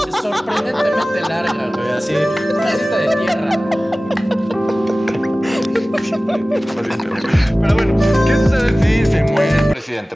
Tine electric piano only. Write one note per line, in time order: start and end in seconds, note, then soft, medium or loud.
0.00 0.30 D4 medium
0.00 0.30 F#4 medium
0.51 2.11 A4 soft
0.55 2.13 C5 soft
0.61 2.16 D5 soft
2.12 3.74 G4 soft
3.66 5.26 E4 medium
4.55 6.15 G4 medium
4.78 6.38 F#4 soft
5.12 6.75 A3 soft
5.17 6.78 C4 soft
7.77 9.39 G3 medium
8.85 9.73 D3 medium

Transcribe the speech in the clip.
sorprendentemente larga, güey. Así, una siesta de tierra. Pero bueno, ¿qué sucede si se muere el presidente?